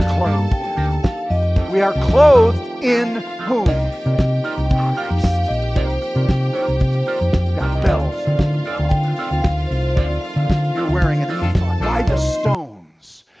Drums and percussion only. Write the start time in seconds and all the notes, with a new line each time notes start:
0.00 snare
0.13 closed hi-hat
0.26 open hi-hat
0.38 closed hi-hat
0.51 kick, closed hi-hat
0.64 closed hi-hat
0.77 open hi-hat
0.92 closed hi-hat
1.04 kick, snare
1.17 closed hi-hat
1.31 open hi-hat
1.43 closed hi-hat
1.56 kick, closed hi-hat
1.70 closed hi-hat
1.82 open hi-hat
1.96 closed hi-hat
2.08 kick, snare
2.22 closed hi-hat
2.35 open hi-hat
2.48 closed hi-hat
3.66 kick, crash
3.80 closed hi-hat
3.92 open hi-hat
4.06 closed hi-hat
4.19 kick, snare
4.33 closed hi-hat
4.44 open hi-hat
4.57 closed hi-hat
4.70 kick, closed hi-hat
4.83 closed hi-hat
4.96 open hi-hat
5.11 closed hi-hat
5.24 kick, snare
5.37 closed hi-hat
5.50 open hi-hat
5.62 closed hi-hat
5.76 kick, closed hi-hat
5.90 closed hi-hat
6.02 open hi-hat
6.16 closed hi-hat
6.29 kick, snare
6.43 closed hi-hat
6.55 open hi-hat
6.68 closed hi-hat
6.80 kick, closed hi-hat
6.93 closed hi-hat
7.06 open hi-hat
7.21 closed hi-hat
7.33 kick, snare
7.46 closed hi-hat
7.60 open hi-hat
7.72 closed hi-hat
7.86 kick, closed hi-hat
8.00 closed hi-hat
8.12 open hi-hat
8.27 closed hi-hat
8.39 kick, snare
8.53 closed hi-hat
8.65 open hi-hat
8.78 closed hi-hat
8.90 kick, closed hi-hat
9.03 closed hi-hat
9.16 open hi-hat
9.32 closed hi-hat
9.44 kick, snare
9.58 closed hi-hat
9.72 open hi-hat
9.84 closed hi-hat
9.97 kick, closed hi-hat
10.11 closed hi-hat
10.24 open hi-hat
10.38 closed hi-hat
10.50 kick, snare
10.64 closed hi-hat
10.76 open hi-hat
10.89 closed hi-hat
11.02 kick, closed hi-hat
11.14 closed hi-hat
11.28 open hi-hat
11.43 closed hi-hat
11.55 kick, snare
11.69 closed hi-hat
11.82 open hi-hat
11.94 closed hi-hat
12.07 kick, closed hi-hat
12.21 closed hi-hat
12.34 open hi-hat
12.48 closed hi-hat